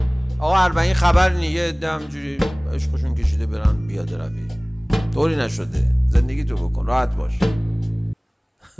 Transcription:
Already playing: B1
0.29 closed hi-hat
0.72 B1, closed hi-hat
1.13 D2, kick, closed hi-hat
1.56 closed hi-hat
1.98 snare, closed hi-hat
2.39 D2, snare, closed hi-hat
2.82 closed hi-hat
3.23 D2, closed hi-hat
3.65 A1, kick, closed hi-hat
4.07 closed hi-hat
4.49 closed hi-hat
4.90 A1, snare, closed hi-hat
5.32 closed hi-hat
5.74 B1, closed hi-hat
6.15 A1, kick, closed hi-hat
6.56 closed hi-hat
6.99 closed hi-hat
7.40 A1, snare, closed hi-hat
7.82 closed hi-hat

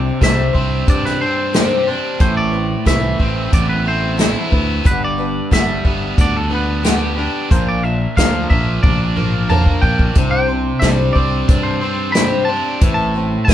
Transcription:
Already playing: C3 C4 D4 C5 D5
0.21 C2 C3 G3 C4 D4 C5 E5, kick, snare, closed hi-hat
0.53 C2 C4 D4 C5, kick
0.87 G2 G3 C4 D4 C5 D5, kick, closed hi-hat
1.05 B4, snare
1.21 C4 D4 C5
1.53 C3 G3 C4 D4 G4 C5, snare, closed hi-hat
1.87 C4 D4 C5
2.20 A1 A2 E3 A3 C4 E4 B4 C5, kick, closed hi-hat
2.37 D5
2.52 A3 C4 E4 B4
2.85 C2 A2 E3 A3 C4 E4 B4 E5, kick, snare, closed hi-hat
3.18 A1 A3 C4 E4 B4, kick
3.51 A1 A3 B3 E4 B4 D5, kick, closed hi-hat
3.69 B4
3.85 A3 C4 E4 C5
4.18 A2 E3 A3 E4, snare, closed hi-hat
4.50 D2 A3 B3 E4 B4, kick
4.84 G1 G2 D3 G3 B3 D4 B4, kick, closed hi-hat
5.04 D5
5.18 G3 B3 D4 B4
5.51 G1 G2 D3 G3 B3 D4 B4 E5, kick, snare, closed hi-hat
5.84 G1 G3 B3 D4 B4, kick
6.18 D2 G3 B3 D4 B4 D5, kick, closed hi-hat
6.36 A4
6.50 G3 B3 D4 B4
6.55 B4
6.83 G2 D3 G3 B3 D4 G4 B4, snare, closed hi-hat
7.17 G3 B3 D4 B4
7.50 A#1 A#2 D3 F3 A#3 D4 A#4 C5, kick, closed hi-hat
7.69 D5
7.83 F3 A#3 D4 A#4 E5
8.17 D2 A#2 D3 F3 A#3 D4 A#4 F5, kick, snare, closed hi-hat
8.50 A#1 F3 A#3 D4 A#4 E5, kick
8.83 A#1 F3 A#3 D4 A#4 D5, kick, high tom
9.16 F3 A#3 D4 A#4, mid tom
9.49 A#2 D3 F3 A#3 D4 A#4 A5, mid tom
9.66 kick
9.82 A#1 F3 A#3 D4 A#4 G5, kick
9.99 kick
10.15 C2 C3 G3 C4 D4 C5, kick, closed hi-hat
10.31 G5
10.48 C4 D4 C5
10.79 C2 C3 G3 C4 D4 C5 E5, kick, snare, closed hi-hat
11.13 C2 D4 C5 D5, kick
11.17 C4
11.47 G2 G3 C4 D4 C5, kick, closed hi-hat
11.63 C5
11.81 C4 D4 C5
12.12 C3 G3 C4 D4 G4 C5 B5, snare, closed hi-hat
12.45 D4 C5 A5
12.49 C4
12.81 A1 A2 E3 A3 C4 E4 B4, kick, closed hi-hat
12.94 A5
13.14 A3 C4 E4 B4
13.45 C2 A2 E3 A3 C4 F5, kick, closed hi-hat
13.49 B4, snare

